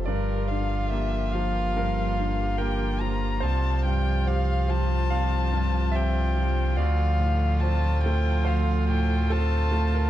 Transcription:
<<
  \new Staff \with { instrumentName = "Violin" } { \time 4/4 \key g \minor \tempo 4 = 72 bes'8 f''8 e''8 f''4. g''8 bes''8 | a''8 g''8 f''8 a''4. g''4 | f''4 a''8 g''8 f''8 g''8 a''4 | }
  \new Staff \with { instrumentName = "String section" } { \time 4/4 \key g \minor <f g' bes'>1 | <f g' c''>1 | <f a' c''>1 | }
  \new Staff \with { instrumentName = "Viola" } { \time 4/4 \key g \minor f'1 | f'1 | f'1 | }
  \new Staff \with { instrumentName = "Grand piano" } { \time 4/4 \key g \minor d''2 bes'4 bes'4 | c''2 f''4 e''4 | d''2 c''4 a'8. bes'16 | }
  \new Staff \with { instrumentName = "Grand piano" } { \clef bass \time 4/4 \key g \minor g,8 d8 <bes g'>8 f8 g,8 d8 <bes g'>8 f8 | c,8 g,8 <c' g'>8 f8 c,8 g,8 <c' g'>8 f8 | d,8 a,8 <c' f'>8 a8 d,8 a,8 <c' f'>8 a8 | }
  \new Staff \with { instrumentName = "Sub bass" } { \clef bass \time 4/4 \key g \minor g,,1 | c,1 | d,1 | }
>>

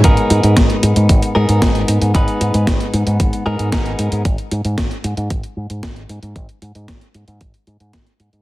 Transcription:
<<
  \new Staff \with { instrumentName = "Clean electric guitar" } { \time 4/4 \key gis \minor \tempo 4 = 114 <gis, b dis' gis' ais'>2~ <gis, b dis' gis' ais'>8 <gis, b dis' gis' ais'>4. | <gis, b dis' gis' b'>2~ <gis, b dis' gis' b'>8 <gis, b dis' gis' ais'>8 <gis, b dis' gis' ais'>4 | r1 | r1 | }
  \new Staff \with { instrumentName = "Fingered electric bass" } { \clef bass \time 4/4 \key gis \minor gis,,16 r16 gis,16 gis,16 gis,,16 r16 gis,16 gis,16 gis,,16 r16 gis,16 gis,16 gis,,8 gis,16 gis,16 | gis,,16 r16 gis,16 gis,16 gis,,16 r16 gis,16 gis,16 gis,,16 r16 gis,16 gis,16 gis,,8 gis,16 gis,16 | gis,,16 r16 gis,16 gis,16 gis,,16 r16 gis,16 gis,16 gis,,16 r16 gis,16 gis,16 gis,,8 gis,16 gis,16 | gis,,16 r16 gis,16 gis,16 gis,,16 r16 gis,16 gis,16 gis,,16 r16 gis,16 gis,16 r8 gis,16 gis,16 | }
  \new DrumStaff \with { instrumentName = "Drums" } \drummode { \time 4/4 <hh bd>16 hh16 hh16 hh16 <hh bd sn>16 hh16 hh16 hh16 <hh bd>16 hh8 hh16 <hh bd sn>16 hh16 hh16 hh16 | <hh bd>16 hh16 hh16 hh16 <hh bd sn>16 hh16 hh16 hh16 <hh bd>16 hh8 hh16 <hh bd sn>16 hh16 hh16 hh16 | <hh bd>16 hh16 hh16 hh16 <hh bd sn>16 hh16 hh16 hh16 <hh bd>16 hh8 hh16 <hh bd sn>16 hh16 hh16 hh16 | <hh bd>16 hh16 hh16 hh16 <hh bd sn>16 hh16 hh16 hh16 <hh bd>16 hh16 hh16 hh16 <hh bd sn>16 hh16 hh16 hh16 | }
>>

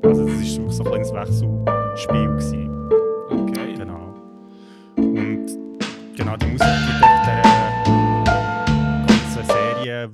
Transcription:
<<
  \new Staff \with { instrumentName = "Felt piano" } { \time 4/4 \key d \minor \tempo 4 = 73 a'4 c''4 d''8 d''4 a'8 | g'4 r2. | f''8 a''8 a''4 f''4 r8 d''8 | }
  \new Staff \with { instrumentName = "Felt piano" } { \time 4/4 \key d \minor <f a d'>1 | <g bes e'>2 <a cis' e'>2 | r4. <f a d'>8 r2 | }
  \new Staff \with { instrumentName = "Fingered electric bass" } { \clef bass \time 4/4 \key d \minor d,8. bes,,8. a,,8. r16 d,4 r8 | r1 | d,8. bes,,8. a,,8. r16 d,4 r8 | }
  \new DrumStaff \with { instrumentName = "Drums" } \drummode { \time 4/4 r4 r4 r4 r4 | r4 r4 r4 sn8 toml16 tomfh16 | <cymc bd>8 cymr16 cymr16 <cymr sn>8 cymr8 <bd cymr>8 <bd cymr>8 <cymr sn>8 cymr8 | }
>>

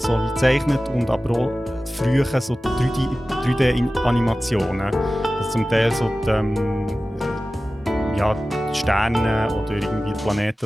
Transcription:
<<
  \new Staff \with { instrumentName = "Clean electric guitar" } { \time 4/4 \key e \dorian \tempo 4 = 92 a'8 e'2. r8 | fis'4 g'4 b'4. r8 | a'4 g'2~ g'8 r8 | e'4 fis'4 a'2 | }
  \new Staff \with { instrumentName = "Grand piano" } { \time 4/4 \key e \dorian <e' a' b'>8 r8 <e' a' cis''>8 r8 <e' a' cis''>8 r8 <e' a' cis''>8 r8 | <g e' fis'>8 r8 <e' g' fis''>8 r8 <e' fis' g'>8 r8 <e' fis' g'>8 <bes g' a'>8~ | <bes g' a'>8 r8 <bes g' bes'>8 r8 <bes g' bes'>8 r8 <bes g' bes'>8 r8 | <d' fis' a'>8 r8 <d' fis' a'>8 r8 <d' fis' b'>8 r8 <d' fis' a'>8 r8 | }
  \new Staff \with { instrumentName = "Grand piano" } { \clef bass \time 4/4 \key e \dorian r1 | b,4. r2 <g, d>8~ | <g, d>4 r2. | a,4. r2 r8 | }
  \new Staff \with { instrumentName = "Steel-string acoustic guitar" } { \time 4/4 \key e \dorian r1 | r1 | r1 | <d a d' fis'>8. <a d' fis'>8 <a d' fis'>4~ <a d' fis'>16 <d a d' fis'>8 <d a d' fis'>8 <d a d' fis'>8 | }
  \new Staff \with { instrumentName = "Analog synth bass" } { \clef bass \time 4/4 \key e \dorian a,,4. a,,4 a,,4 r8 | e,,8. e,,8. e,,4 b,,4 g,,8 | g,,4. fis,,4 g,,4 cis,8 | d,8. d,8. d,4 a,,4 cis,8 | }
  \new DrumStaff \with { instrumentName = "Drums" } \drummode { \time 4/4 <hh bd>8 <hh bd>16 sn16 <hh sn>8 <hh bd>8 hh8 <hh bd>8 <hh sn>16 tommh16 <hh toml>16 tomfh16 | <cymc hh bd>8 <hh bd>16 sn16 <hh sn>8 <hh bd>8 <hh bd>8 <hh bd>8 <hh sn>8 <hh bd>8 | hh8 hh16 sn16 <hh sn>8 <hh bd>8 hh8 <hh bd>8 <hh sn>8 <hho bd>8 | <hh bd>8 <hh bd>16 sn16 <hh sn>8 <hh bd>8 <hh bd>8 <hh bd>8 <hh sn>8 hho8 | }
>>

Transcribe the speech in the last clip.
so wie gezeichnet und aber auch früher so 3D 3D-Animationen. Also zum Teil Ja. so die, ähm, äh, ja, die Sterne oder irgendwie die Planeten